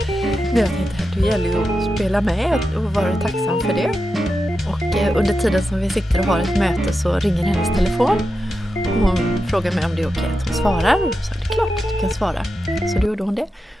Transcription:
0.00 D2, kick, hi-hat pedal, ride
0.08 A#1 G4
0.23 G#1 G#3 C#4 D4
0.32 C#2, kick, ride
0.38 F4
0.43 snare
0.55 snare
0.65 D#2 G#3 C#4 D4, kick, hi-hat pedal, ride
0.77 D2
0.86 A#1, ride
0.98 F2, kick, snare, ride
1.20 C5, kick
1.31 A#1 A4, kick, hi-hat pedal, ride
1.52 F3 A3 D#4 G#4, ride
1.64 G#1, kick, ride
1.69 G#4
1.96 A#1, kick, hi-hat pedal, ride
2.29 C2, kick, ride
2.51 A#3 D#4 G4
2.62 D#2, kick, hi-hat pedal, ride
2.94 F2 F3 A3 D#4 G#4, kick, ride
3.21 G#4
3.28 C3, kick, hi-hat pedal, ride
3.34 A4
3.50 A#4
3.60 A#2 G#3 C#4 D4, kick, ride
3.65 G#4
3.84 G4
3.93 G#2 F4, kick, hi-hat pedal, ride
4.14 G#3 C#4 D4 D#4, snare
4.26 F2 D4, kick, ride
4.49 F4
4.58 D#2, kick, hi-hat pedal, ride
4.80 F4, ride
4.91 D2 G#3 C#4 D4 G#4, kick, ride
5.15 F4
5.24 C#2, kick, hi-hat pedal, ride
5.47 G#3 C#4 D4
5.58 A#1, kick, ride
5.90 G#1, kick, snare, hi-hat pedal, ride
6.11 F4, kick, ride
6.22 A#1 G#3 C#4 D4, kick, ride
6.28 G#4
6.44 F4, snare
6.55 C2, kick, hi-hat pedal, ride
6.77 G#3 C#4 D4
6.88 D2, kick, ride
7.21 D#2, kick, hi-hat pedal, ride
7.42 F4
7.53 F2 F3 A3 D#4 G#4, kick, ride
7.58 G#4
7.74 F4, snare
7.86 A#2, kick, hi-hat pedal, ride
8.07 F3 A3 D#4 G#4, ride
8.19 A2, kick, ride
8.51 G#2, kick, hi-hat pedal, ride
8.76 F4
8.84 G2 F3 A#3 D4 G4, kick, ride
9.06 F4
9.16 A#2 F3 A#3 D4, kick, hi-hat pedal, ride
9.37 ride
9.49 G2, kick, ride
9.70 snare
9.82 F2, kick, hi-hat pedal, ride
10.03 ride
10.15 C2 E3 A#3 D#4, kick, ride
10.47 A#1 E3 A#3 D#4, kick, hi-hat pedal, ride
10.54 A#4
10.71 G#4
10.80 A1 A#4, kick, ride
11.00 A1
11.12 G1, kick, hi-hat pedal, ride
11.33 ride
11.45 F1, kick, ride
11.50 A4
11.70 G#4
11.78 A1, kick, hi-hat pedal, ride
11.83 A4
12.11 G#1, kick, ride
12.44 G#2, kick, hi-hat pedal, ride
12.56 F2
12.65 D#2 E4, ride
12.76 G2, kick, ride
12.82 F4
12.98 kick

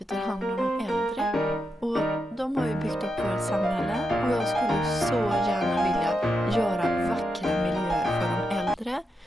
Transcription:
0.11 G3 G4 G5
0.41 A#3 A#4 A#5
0.58 C4 C5 C6
0.88 A#3 A#4 A#5
1.19 G#3 G#4 G#5
1.33 D#3 G3 D#4 A#4
1.95 D#3 G3 D#4 A#4
2.57 D#2 D#3
2.87 G3 D#4 A#4 C5 D#5
3.03 D#5 G5
3.17 A#1 A#2 A#4 D#5
3.48 G3 D#4 A#4 C5 D#5
3.63 D5 F5
3.78 D#2 D#3
3.94 D#5 G5
4.09 A#1 A#2 D5 F5
4.40 G3 D#4 A#4 D#5 G5
4.55 F5 G#5
4.69 D#2 D#3 G5 A#5
4.85 D#5 G5
5.00 A#1 A#2 D5 F5
5.31 G#3 D4 A#4 F5 G#5
5.46 D5 F5
5.61 F2 F3 D#5 G5
5.77 F5 G#5
5.92 G#3 D4 A#4
6.07 C5 D#5
6.22 A#1 A#2
6.52 G#3 D4 A#4 D5 F5
6.83 F2 F3 D5 F5
7.14 G#3 D4 A#4
7.43 D#2 D#3 D#5 G5
7.74 G3 D#4 A#4 G5 A#5
7.90 F5 G#5
8.05 A#1 A#2 D#5 G5
8.20 G5 A#5
8.36 G3 D#4 A#4
8.52 D#5 G5
8.67 G#1 G#2 D#5 G#5

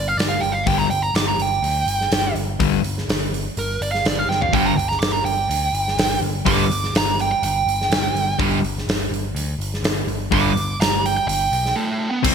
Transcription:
Already playing: G1
0.08 F5
0.17 G1 D5, snare, open hi-hat
0.29 F5
0.41 G1 G5, open hi-hat
0.52 F5
0.63 G1 G2 D3 G5, kick, open hi-hat
0.68 G3
0.78 A#5
0.90 G1 G5, open hi-hat
1.02 A#5
1.14 G1 D6, snare, open hi-hat
1.28 A#5
1.39 G1 G5, open hi-hat
1.63 D2, open hi-hat
1.87 G1, open hi-hat
2.01 snare
2.12 G1, snare, open hi-hat
2.36 G1, open hi-hat
2.60 G1 G2 D3 G3, kick, open hi-hat
2.83 G1, open hi-hat
2.98 snare
3.08 G1, snare, open hi-hat
3.34 open hi-hat
3.57 G1 A#4, open hi-hat
3.81 G1 D5, open hi-hat
3.92 F5, snare
4.05 G1 D5, snare, open hi-hat
4.19 F5
4.29 G1 G5, snare
4.42 F5, floor tom
4.53 G1 G2 D3 G3 G5, kick, open hi-hat
4.66 A#5
4.76 G1 G5, open hi-hat
4.89 A#5, snare
5.00 G1 D6, snare, open hi-hat
5.13 A#5
5.25 G1 G5, open hi-hat
5.48 D2, open hi-hat
5.73 G1, open hi-hat
5.88 snare
5.97 G1, snare, open hi-hat
6.21 G1, open hi-hat
6.45 G1 G2 D3 G3 D6, kick, open hi-hat
6.70 G1, open hi-hat
6.84 snare
6.94 G1 A#5, snare, open hi-hat
7.19 G5, open hi-hat
7.32 G5
7.43 G1 G5, open hi-hat
7.67 G1, open hi-hat
7.81 snare
7.90 G1, snare, open hi-hat
8.13 G1, open hi-hat
8.39 G1 G2 D3 G3, kick, open hi-hat
8.62 G1, open hi-hat
8.78 snare
8.87 G1, snare, open hi-hat
9.11 G1, open hi-hat
9.35 D2, open hi-hat
9.59 G1, open hi-hat
9.74 snare
9.83 G1, snare, open hi-hat
10.07 G1, open hi-hat
10.31 G1 G2 D3 G3 D6, kick, open hi-hat
10.55 G1, open hi-hat
10.79 G1 A#5, snare, open hi-hat
11.06 G5, open hi-hat
11.17 G5
11.27 G1 G5, open hi-hat
11.52 B1, open hi-hat
11.66 snare
11.76 A3
12.11 B3
12.23 C2 C3 G3 C4, kick, crash

